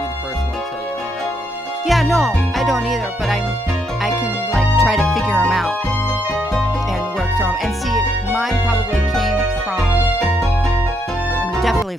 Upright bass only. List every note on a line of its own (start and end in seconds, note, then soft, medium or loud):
0.00 0.19 C#2 medium
0.35 0.48 C#2 medium
1.89 2.19 A#1 medium
2.34 2.48 F2 loud
2.56 2.99 A#1 medium
3.21 3.51 A#1 medium
3.67 3.80 F2 loud
3.89 4.31 A#1 medium
4.54 4.82 G#1 loud
4.97 5.11 D#2 loud
5.19 5.61 G#1 medium
5.84 6.13 G#1 medium
6.30 6.43 D#2 medium
6.51 6.95 G#1 medium
7.18 7.47 F#1 medium
7.64 7.77 C#2 medium
7.84 8.27 F#1 medium
8.51 8.79 F#1 medium
8.93 9.07 C#2 loud
9.14 9.56 F#1 medium
9.78 10.07 F1 medium
10.23 10.36 F2 medium
10.42 10.85 F1 medium
11.08 11.37 F1 medium
11.53 11.67 C2 medium
11.76 11.82 F1 medium